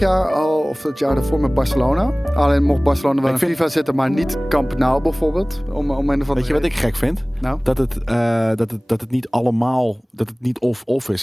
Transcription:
Already playing: G1 A3 B3 F#4 D5
0.30 D5
1.07 A1 G3 B3 D4 A4
1.71 C#5
2.25 D2 D5
2.64 C#3 F#3 E4
4.08 G3
4.14 D4
4.20 E1 E4
4.27 F#4
4.33 B4

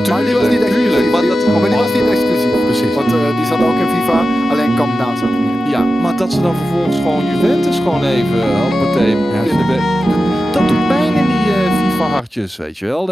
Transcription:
Already playing: G#2 B3 G#4 B4 D#5
0.41 B3 D#4 G#4
0.95 B3 D#4 G#4
1.47 G#2
2.00 B3 D#4 G#4
2.52 B3 D#4 G#4
3.04 A#2 C#4 F#4 F#5
3.58 A#3 C#4 F#4
4.12 A#3 C#4 F#4
4.67 A#2
5.22 A#3 C#4 F#4
5.77 A#3 C#4 F#4
6.31 C#2 F3 C#4 G#4 F5
6.85 G#3 C#4 F4
7.12 F#3
7.40 F3 G#3 C#4 F4
7.91 C#2 G#3 F4
8.19 F#3
8.43 F3 G#3 C#4 F4 G#4
8.71 C#5
8.97 G#3 C#4 F4 B4
9.26 G#3
9.50 D#2 F#3 A#3 A#4 F#5
9.78 A#4
10.04 F3 F#3 A#3 D#4 G#4
10.30 D#3
10.57 D#3 F#3 A#3 D#4 F#4
10.86 F3
11.13 D#2 F#3 F#4
11.70 F#3 A#3 D#4

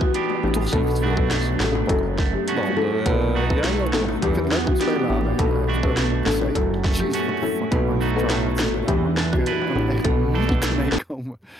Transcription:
Already playing: E3 B3 D4 E4 G4 F#5
0.01 F#4, kick
0.14 B3 D4 G4, closed hi-hat
0.30 high bongo
0.43 A1 B3 D4 E4 G4, low bongo
0.72 B1 B2 A3 B3 D4 F#4 A4, kick, closed hi-hat
1.02 A3 D4 F#4
1.17 B3 D4 F#4 A4 B4, kick
1.31 A3, cross-stick, snare, closed hi-hat
1.60 A1 B3 D4 F#4 A4, cross-stick, snare, low bongo
1.75 high bongo
1.89 F#1 F#2 F#3 A3 C#4 E4 F#4 A4, kick, closed hi-hat, high bongo
2.18 A3, kick, snare
2.34 G4
2.48 A3 C#4 F#4, closed hi-hat
2.63 high bongo
2.76 C#4 E4 F#4 A4, low bongo
3.05 B1 B2 B3 D#4 F#4 A4 B4, kick, closed hi-hat
3.22 high bongo
3.35 A3 D#4 F#4
3.50 B3 D#4 F#4 A4 B4, kick
3.64 A3, cross-stick, snare, closed hi-hat, high bongo
3.93 A1 B3 D#4 F#4 A4, cross-stick, snare, low bongo
4.08 high bongo
4.22 E2 E3 B3 D4 E4 G4 F#5, kick, closed hi-hat, high bongo
4.51 B3, cross-stick, snare
4.66 F#4, kick, high bongo
4.81 B3 D4 G4, snare, closed hi-hat
4.96 high bongo
5.09 A1 B3 D4 E4 G4, low bongo
5.38 B1 B2 A3 B3 D4 F#4 A4, kick, closed hi-hat
5.68 A3 D4 F#4
5.83 B3 D4 F#4 A4 B4, kick
5.97 A3, cross-stick, snare, closed hi-hat
6.26 A1 B3 D4 F#4 A4, cross-stick, snare, low bongo
6.41 high bongo
6.55 F#1 F#2 F#3 C#4 E4 F#4 A4, kick, closed hi-hat, high bongo
6.84 A3, kick, snare
7.00 G4
7.13 A3 C#4 F#4, closed hi-hat
7.29 high bongo
7.42 C#4 E4 F#4 A4, low bongo
7.71 B1 B2 B3 D#4 F#4 A4 B4, kick, closed hi-hat
8.01 A3 D#4 F#4
8.16 B3 D#4 F#4 A4 B4
8.30 A3, cross-stick, snare, closed hi-hat
8.59 A1 B3 D#4 F#4 A4, cross-stick, snare, low bongo
8.74 high bongo
8.88 E2 E3 B3 D4 E4 G4 F#5, kick, closed hi-hat, high bongo
9.17 D4, cross-stick, snare
9.33 F#4, kick
9.46 D4 E4 B4, closed hi-hat
9.62 high bongo
9.75 A1 B3 D4 E4 G4, low bongo
10.04 B1 B2 A3 B3 D4 F#4 A4, kick, closed hi-hat
10.34 A3 D4 A4
10.49 B3 D4 F#4 A4 B4, kick
10.63 A3, cross-stick, snare, closed hi-hat
10.92 A1 B3 D4 F#4 A4, cross-stick, snare, low bongo

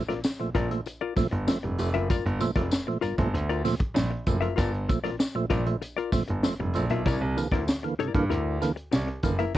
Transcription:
0.08 A#1 F3 A3 F4 A#4 D5, snare, closed hi-hat
0.24 muted hollow-body jazz guitar stroke, snare, tambourine
0.40 A#1 A#2 F3 A3, muted hollow-body jazz guitar stroke, closed hi-hat
0.55 A#1 G2 F4 A#4 D5, kick, snare, closed hi-hat
0.71 A#2 F3 A3, closed hi-hat
0.86 muted hollow-body jazz guitar stroke, closed hi-hat, tambourine
1.01 F4 A#4 D5
1.16 G1 A#2 F3 A3, muted hollow-body jazz guitar stroke, kick, snare, open hi-hat, tambourine
1.31 G1, muted hollow-body jazz guitar stroke, closed hi-hat
1.47 F3 A3, muted hollow-body jazz guitar stroke, snare, tambourine
1.63 F1 G2, muted hollow-body jazz guitar stroke, closed hi-hat
1.78 F1 F3 A3, closed hi-hat, tambourine
1.94 F#1 F4 A#4 E5, closed hi-hat
2.10 G2 F4 A#4 D5, kick, closed hi-hat, tambourine
2.26 G1, closed hi-hat
2.40 A#2 F3 A3, muted hollow-body jazz guitar stroke, closed hi-hat, tambourine
2.56 F1 F3 A3 F4 A#4 D5, kick, snare, closed hi-hat
2.71 muted hollow-body jazz guitar stroke, snare, tambourine
2.87 A#2 F3 A3, muted hollow-body jazz guitar stroke
3.01 G1 G2 F4 A#4 D5, closed hi-hat, tambourine
3.18 G1 A#2 F3 A3, muted hollow-body jazz guitar stroke, kick, closed hi-hat
3.34 D2, muted hollow-body jazz guitar stroke, closed hi-hat
3.49 F4 A#4 D5, closed hi-hat
3.65 A#2 F3 A3, muted hollow-body jazz guitar stroke, snare, open hi-hat, tambourine
3.80 muted hollow-body jazz guitar stroke, kick, closed hi-hat
3.94 A#1 G2, muted hollow-body jazz guitar stroke, snare, tambourine
4.11 muted hollow-body jazz guitar stroke
4.27 F#1 A#2 F3 A3, kick, closed hi-hat, tambourine
4.41 F3 A3 F4 A#4 E5, closed hi-hat
4.56 G1 G2 F4 A#4 D5, kick, closed hi-hat, tambourine
4.74 closed hi-hat
4.88 A#2 F3 A3, muted hollow-body jazz guitar stroke, kick, closed hi-hat, tambourine
5.04 A#1 F3 A3 F4 A#4 D5, snare, closed hi-hat
5.19 muted hollow-body jazz guitar stroke, snare, tambourine
5.35 A#1 A#2 F3 A3, muted hollow-body jazz guitar stroke
5.50 A#1 G2 F4 A#4 D5, kick, snare, closed hi-hat, tambourine
5.66 A#2 F3 A3, muted hollow-body jazz guitar stroke, closed hi-hat
5.82 muted hollow-body jazz guitar stroke, closed hi-hat, tambourine
5.97 F4 A#4 D5, closed hi-hat
6.12 G1 A#2 F3 A3, muted hollow-body jazz guitar stroke, kick, snare, open hi-hat, tambourine
6.28 G1, muted hollow-body jazz guitar stroke, closed hi-hat
6.43 F3 A3, muted hollow-body jazz guitar stroke, snare, tambourine
6.60 F1 G2, muted hollow-body jazz guitar stroke
6.74 A#1 F3 A3, closed hi-hat, tambourine
6.90 B1 F4 A#4 E5, closed hi-hat
7.05 C2 C3 E4 A#4 D5, kick, closed hi-hat, tambourine
7.21 C2
7.36 D3 E3 A#3, muted hollow-body jazz guitar stroke, closed hi-hat, tambourine
7.52 D2 E3 A#3 E4 A#4 D5, kick, snare, closed hi-hat
7.67 muted hollow-body jazz guitar stroke, snare, tambourine
7.83 D3 E3 A#3, muted hollow-body jazz guitar stroke, closed hi-hat
7.99 G2 C3 E4 A#4 D5, closed hi-hat
8.14 G2 D3 E3 A#3, muted hollow-body jazz guitar stroke, kick, closed hi-hat
8.30 D2 E4 A#4 D5, closed hi-hat
8.61 D3 E3 A#3, muted hollow-body jazz guitar stroke, snare, closed hi-hat, tambourine
8.76 muted hollow-body jazz guitar stroke, closed hi-hat
8.92 C2 C3, muted hollow-body jazz guitar stroke, snare, tambourine
9.07 muted hollow-body jazz guitar stroke, closed hi-hat
9.23 F#1 D3 E3 A#3, kick, closed hi-hat, tambourine
9.39 E3 A#3 E4 A#4 E5, closed hi-hat

